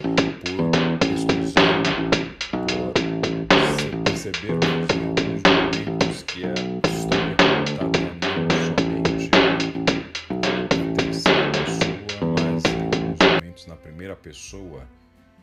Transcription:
0.04 0.27 A1 loud
0.18 kick loud
0.18 closed hi-hat medium
0.46 closed hi-hat medium
0.59 0.94 E2 medium
0.73 kick medium
0.73 snare soft
0.73 closed hi-hat medium
1.01 1.47 A1 loud
1.01 kick medium
1.01 closed hi-hat medium
1.29 kick medium
1.29 closed hi-hat medium
1.56 1.91 A1 medium
1.56 snare loud
1.56 closed hi-hat medium
1.85 snare soft
1.85 closed hi-hat medium
1.98 2.21 A1 medium
2.12 kick loud
2.12 closed hi-hat medium
2.41 closed hi-hat medium
2.53 2.88 B1 medium
2.68 closed hi-hat medium
2.96 3.42 A1 medium
2.96 kick medium
2.96 closed hi-hat medium
3.23 kick medium
3.23 closed hi-hat soft
3.50 3.85 D2 medium
3.50 snare medium
3.50 closed hi-hat medium
3.78 closed hi-hat medium
3.92 4.15 A1 medium
4.06 kick medium
4.06 closed hi-hat medium
4.34 closed hi-hat medium
4.49 4.83 E2 medium
4.62 kick medium
4.62 snare soft
4.62 closed hi-hat medium
4.89 5.36 A1 medium
4.89 kick medium
4.89 closed hi-hat medium
5.17 kick medium
5.17 closed hi-hat medium
5.45 5.80 A1 medium
5.45 snare loud
5.45 closed hi-hat medium
5.73 closed hi-hat medium
5.87 6.10 A1 medium
6.01 kick loud
6.01 closed hi-hat medium
6.28 closed hi-hat medium
6.43 6.77 B1 medium
6.56 closed hi-hat soft
6.84 7.30 A1 medium
6.84 kick loud
6.84 closed hi-hat medium
7.12 kick medium
7.12 snare soft
7.12 closed hi-hat medium
7.39 7.74 D2 medium
7.39 snare medium
7.39 closed hi-hat medium
7.66 closed hi-hat medium
7.81 8.04 A1 medium
7.94 kick medium
7.94 closed hi-hat medium
8.22 snare soft
8.22 closed hi-hat soft
8.36 8.71 E2 medium
8.50 kick medium
8.50 snare soft
8.50 closed hi-hat medium
8.78 9.24 A1 medium
8.78 kick medium
8.78 closed hi-hat medium
9.05 kick medium
9.05 closed hi-hat medium
9.33 9.67 A1 medium
9.33 snare medium
9.33 closed hi-hat medium
9.60 closed hi-hat medium
9.75 9.98 A1 medium
9.87 kick loud
9.87 closed hi-hat medium
10.15 closed hi-hat medium
10.30 10.65 B1 medium
10.43 snare soft
10.43 closed hi-hat medium
10.71 11.17 A1 medium
10.71 kick loud
10.71 closed hi-hat medium
10.99 kick medium
10.99 closed hi-hat medium
11.26 11.61 D2 medium
11.26 snare loud
11.26 closed hi-hat medium
11.54 snare soft
11.54 closed hi-hat medium
11.67 11.91 A1 medium
11.81 kick medium
11.81 closed hi-hat medium
12.09 closed hi-hat medium
12.22 12.57 E2 medium
12.37 kick medium
12.37 closed hi-hat medium
12.65 13.11 A1 medium
12.65 kick medium
12.65 closed hi-hat medium
12.93 kick medium
12.93 closed hi-hat soft
13.20 13.39 A1 medium
13.20 snare medium
13.20 closed hi-hat medium

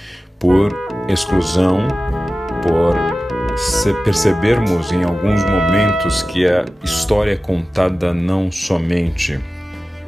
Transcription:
0.49 0.72 E2 medium
0.49 0.60 G#4 medium
0.49 0.61 B4 medium
0.49 davul low medium
0.58 0.72 A4 medium
0.58 0.72 C5 medium
0.70 0.89 G#4 medium
0.70 0.91 B4 medium
0.70 davul high medium
0.87 1.11 B1 medium
0.87 1.08 E4 medium
0.87 1.12 A4 medium
0.87 davul high medium
1.08 1.28 E4 medium
1.08 1.27 G#4 medium
1.08 davul high medium
1.22 davul high soft
1.27 1.50 E2 medium
1.27 1.43 E4 medium
1.27 1.40 G#4 medium
1.27 davul low medium
1.38 1.66 F4 medium
1.38 1.61 A4 medium
1.50 davul high medium
1.59 1.72 G#4 medium
1.64 1.74 E4 medium
1.68 1.91 B1 loud
1.68 1.92 A4 medium
1.68 davul high medium
1.74 1.94 E4 medium
1.90 2.10 G#4 medium
1.90 davul high medium
1.94 2.10 E4 medium
2.00 davul high soft
2.08 2.30 E2 medium
2.08 2.31 E4 medium
2.08 2.30 G#4 medium
2.08 davul low medium
2.28 2.51 F4 medium
2.28 2.52 A4 medium
2.28 davul high medium
2.49 2.71 B1 medium
2.49 2.69 E4 medium
2.49 2.73 G#4 medium
2.49 davul high medium
2.67 2.90 F4 medium
2.67 davul high medium
2.72 2.93 A4 medium
2.80 davul high soft
2.89 3.12 E2 medium
2.89 3.09 E4 medium
2.89 3.13 G#4 loud
2.89 davul low medium
3.08 3.30 A4 medium
3.08 davul high medium
3.12 3.31 C5 medium
3.19 davul high soft
3.28 3.51 B1 medium
3.28 3.68 G#4 medium
3.28 3.69 B4 medium
3.28 davul high medium
3.40 davul high soft
3.49 davul high medium
3.61 davul high soft
3.68 3.91 A1 medium
3.68 3.81 E4 medium
3.68 davul low medium
3.72 3.84 B4 medium
3.80 3.94 A4 medium
3.80 3.91 C5 medium
3.89 4.08 G#4 medium
3.89 4.03 B4 medium
3.89 davul high medium
4.03 4.10 B4 medium
4.08 4.30 E2 medium
4.08 4.18 G#4 medium
4.08 4.31 A4 medium
4.08 davul high medium
4.17 4.36 E4 medium
4.29 4.48 G#4 medium
4.29 davul high medium
4.36 4.52 E4 medium
4.41 davul high soft
4.48 4.70 A1 medium
4.48 4.63 G#4 medium
4.48 davul low medium
4.53 4.64 E4 medium
4.61 4.80 F4 medium
4.61 4.79 A4 medium
4.69 davul high soft
4.81 4.90 E4 medium
4.81 4.87 G#4 medium
4.88 5.10 F1 medium
4.88 5.01 A4 medium
4.88 davul high medium
4.92 5.05 E4 medium
5.01 5.11 F4 soft
5.01 5.06 A4 medium
5.06 5.08 A4 medium
5.06 5.29 C5 medium
5.06 davul high medium
5.11 5.13 F4 medium
5.15 5.36 A4 medium
5.15 davul high soft
5.27 5.49 E1 medium
5.27 6.46 E5 loud
5.27 davul low medium
5.35 6.49 B4 medium
5.48 davul high medium
5.68 5.89 B1 medium
5.68 davul high medium
5.89 davul high medium
5.99 davul high soft
6.07 6.28 E1 medium
6.07 davul low medium
6.29 davul high medium
6.39 davul high soft
6.46 6.68 B1 medium
6.46 davul high medium
6.67 davul high medium
6.77 davul high soft
6.83 7.04 E2 medium
6.83 7.02 E5 medium
6.83 davul low medium
6.89 7.05 B3 medium

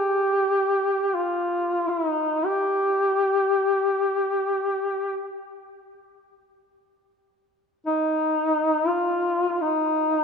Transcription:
0.00 1.16 G4 medium
1.15 1.90 F4 medium
1.89 2.08 E4 medium
2.08 2.47 D#4 medium
2.45 5.36 G4 medium
7.86 8.89 D#4 medium
8.87 9.51 F4 medium
9.51 9.63 F4 medium
9.61 10.23 D#4 medium

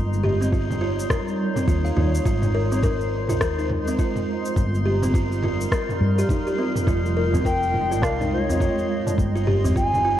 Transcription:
0.00 1.05 G1 medium
0.00 2.23 G3 medium
0.00 2.23 D#4 medium
0.00 10.19 D#4 medium
0.00 2.23 C#5 medium
0.00 10.19 C6 medium
0.13 cabasa soft
0.23 0.40 G4 medium
0.23 mid tom medium
0.41 0.51 C4 medium
0.41 cabasa medium
0.52 0.80 F4 medium
0.52 kick loud
0.52 cabasa medium
0.71 mid tom medium
0.71 cabasa soft
0.81 0.98 F4 medium
0.99 cabasa medium
1.10 1.55 A#4 medium
1.10 kick loud
1.10 cross-stick medium
1.10 mid tom medium
1.10 cabasa medium
1.28 cabasa soft
1.56 1.67 C4 medium
1.56 mid tom medium
1.56 cabasa medium
1.68 1.90 D#2 medium
1.68 1.84 F4 medium
1.68 kick loud
1.68 cabasa medium
1.85 1.96 F5 medium
1.85 cabasa soft
1.97 2.19 D#2 medium
1.97 2.13 F4 medium
1.97 mid tom medium
2.15 cabasa medium
2.25 3.41 G#1 medium
2.25 4.55 G#3 medium
2.25 2.36 F4 medium
2.25 9.14 F4 medium
2.25 4.54 C5 medium
2.25 kick loud
2.25 cabasa medium
2.42 mid tom medium
2.42 cabasa soft
2.55 2.71 A#4 medium
2.72 2.82 C4 medium
2.72 cabasa medium
2.83 3.00 A#4 loud
2.83 kick loud
2.83 mid tom medium
2.83 cabasa medium
3.01 cabasa soft
3.29 3.41 F4 medium
3.29 mid tom medium
3.29 cabasa medium
3.41 3.93 D#2 medium
3.41 3.57 A#4 loud
3.41 kick loud
3.41 cross-stick medium
3.41 cabasa medium
3.59 3.65 D#4 medium
3.59 cabasa soft
3.70 mid tom medium
3.87 3.98 C4 medium
3.87 cabasa medium
3.99 4.16 F4 medium
3.99 kick loud
3.99 cabasa medium
4.16 mid tom medium
4.16 cabasa soft
4.45 cabasa medium
4.56 5.66 G1 medium
4.56 6.85 G3 medium
4.56 6.85 A#4 medium
4.56 kick loud
4.56 mid tom medium
4.56 cabasa medium
4.75 cabasa soft
4.86 5.02 G4 medium
5.02 5.13 C4 medium
5.02 mid tom medium
5.02 cabasa medium
5.14 5.42 F4 medium
5.14 kick loud
5.14 cabasa medium
5.32 cabasa soft
5.42 5.60 F4 medium
5.42 mid tom medium
5.61 cabasa medium
5.72 5.88 A#4 medium
5.72 kick loud
5.72 cross-stick medium
5.72 cabasa medium
5.89 mid tom medium
5.89 cabasa soft
6.01 6.23 G2 medium
6.19 6.29 G4 medium
6.19 cabasa medium
6.29 6.46 D#4 medium
6.29 kick loud
6.29 mid tom medium
6.29 cabasa medium
6.47 6.57 G4 medium
6.47 cabasa soft
6.59 6.75 C4 medium
6.76 mid tom medium
6.76 cabasa medium
6.87 8.03 F1 medium
6.87 9.16 G#3 medium
6.87 6.97 F4 loud
6.87 9.16 D#5 medium
6.87 kick medium
6.87 mid tom medium
6.87 cabasa medium
7.06 cabasa soft
7.17 7.33 A#4 medium
7.33 7.44 C4 medium
7.33 mid tom medium
7.33 tabla na soft
7.33 tabla ge medium
7.33 cabasa medium
7.45 7.62 A#4 medium
7.45 8.04 G5 loud
7.45 kick loud
7.45 cabasa medium
7.63 cabasa soft
7.74 mid tom medium
7.91 8.02 F4 medium
7.91 tabla tin soft
7.91 cabasa medium
8.02 8.55 C2 medium
8.02 8.18 A#4 loud
8.02 8.32 F5 loud
8.02 kick loud
8.02 cross-stick medium
8.02 tabla na medium
8.02 cabasa medium
8.21 8.27 D#4 medium
8.21 mid tom medium
8.21 tabla tin medium
8.21 cabasa soft
8.32 9.15 C#5 medium
8.49 8.60 C4 medium
8.49 tabla ge medium
8.49 cabasa medium
8.60 8.77 F4 medium
8.60 kick loud
8.60 mid tom medium
8.60 cabasa soft
8.79 cabasa soft
9.07 mid tom medium
9.07 tabla na soft
9.07 tabla tin medium
9.07 cabasa medium
9.18 10.19 G1 medium
9.18 10.19 G3 medium
9.18 10.19 D#4 medium
9.18 10.19 C#5 medium
9.18 kick medium
9.18 cabasa medium
9.35 9.46 F4 medium
9.35 cabasa soft
9.47 9.63 G4 medium
9.47 mid tom medium
9.64 9.75 C4 medium
9.64 tabla ge medium
9.64 cabasa medium
9.76 10.04 F4 medium
9.76 10.19 G#5 loud
9.76 kick loud
9.76 cabasa soft
9.94 mid tom medium
9.94 cabasa soft
10.05 10.19 F4 medium

